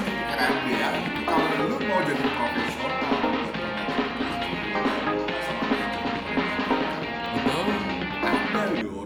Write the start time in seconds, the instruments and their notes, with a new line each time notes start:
0.07 detuned saw bass F1, distorted electric guitar A#3, kick, ride, tambourine
0.19 tambourine
0.29 ride
0.40 detuned saw bass F1, snare, tambourine
0.49 distorted electric guitar D#4, snare, ride, tambourine
0.62 tambourine
0.72 detuned saw bass F2, snare, ride
0.84 tambourine
0.94 ride, tambourine
1.06 distorted electric guitar D4, kick, tambourine
1.16 detuned saw bass C2, distorted electric guitar D4, kick, ride
1.27 synth stab G#3 C4 D#4 F4, tambourine
1.37 snare, ride, tambourine
1.49 distorted electric guitar G#3, snare, tambourine
1.59 synth stab D#3 A#3 C4 G#4, distorted electric guitar A#3, kick, ride
1.71 tambourine
1.81 distorted electric guitar G#3, kick, ride, tambourine
1.93 tambourine
2.02 kick, ride
2.14 detuned saw bass F1, snare, tambourine
2.24 distorted electric guitar D4, snare, ride, tambourine
2.36 ride, tambourine
2.46 detuned saw bass F2, ride
2.57 snare, tambourine
2.68 kick, ride, tambourine
2.79 distorted electric guitar C4, tambourine
2.89 distorted electric guitar C4, ride
3.01 snare, tambourine
3.11 snare, ride, tambourine
3.23 detuned saw bass A#1, synth stab A#3 C4 D#4 A#4, distorted electric guitar D4, snare, tambourine
3.32 distorted electric guitar D#4, snare, ride
3.44 kick, tambourine
3.54 detuned saw bass F1, distorted electric guitar F3, kick, ride, tambourine
3.67 tambourine
3.77 ride
3.88 detuned saw bass F1, snare, tambourine, high conga
3.98 distorted electric guitar A#3, snare, ride
4.10 tambourine
4.20 detuned saw bass F2, snare, ride
4.32 tambourine, low conga
4.41 ride, tambourine
4.53 distorted electric guitar G#3, kick, tambourine, high conga
4.63 detuned saw bass C2, distorted electric guitar G#3, kick, ride
4.75 synth stab G#3 C4 D#4 G4, tambourine
4.85 snare, ride, tambourine
4.96 distorted electric guitar D#3, snare, tambourine
5.06 distorted electric guitar F3, synth stab G#3 C4 D#4 G#4, kick, ride, high conga
5.19 tambourine
5.28 distorted electric guitar F3, kick, ride, tambourine
5.41 tambourine
5.50 kick, ride
5.62 detuned saw bass F1, snare, tambourine, high conga
5.71 distorted electric guitar A#3, snare, ride, tambourine
5.84 ride, tambourine
5.93 detuned saw bass F2, ride
6.05 snare, tambourine, low conga
6.15 detuned saw bass F2, kick, ride, tambourine
6.27 distorted electric guitar G#3, tambourine, high conga
6.37 distorted electric guitar G#3, snare, ride
6.49 tambourine
6.59 snare, ride, tambourine
6.70 distorted electric guitar D#3, synth stab G#3 C4 D#4 A#4, snare, ride
6.80 detuned saw bass D#1, distorted electric guitar F3, snare, ride, high conga
6.93 tambourine
7.01 detuned saw bass F1, distorted electric guitar A#3, kick, ride, tambourine
7.14 tambourine
7.24 ride
7.36 detuned saw bass F1, snare, tambourine, high conga
7.46 distorted electric guitar D#4, snare, ride, tambourine
7.58 tambourine
7.67 detuned saw bass F2, snare, ride
7.80 tambourine, low conga
7.89 ride, tambourine
8.01 distorted electric guitar D4, kick, tambourine, high conga
8.10 detuned saw bass C2, distorted electric guitar D4, kick, ride
8.23 synth stab G#3 C4 D#4 F4, tambourine
8.33 snare, ride
8.44 distorted electric guitar G#3, snare, tambourine
8.54 synth stab D#3 A#3 C4 G#4, distorted electric guitar A#3, kick, ride, high conga
8.67 tambourine
8.75 distorted electric guitar G#3, kick, ride, tambourine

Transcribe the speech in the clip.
di pikiran dia gitu? Kalau lu mau jadi profesional pembuat konten seperti itu, lu gabunglah sama manajemen yang ada di Amerika. Betul. Ada loh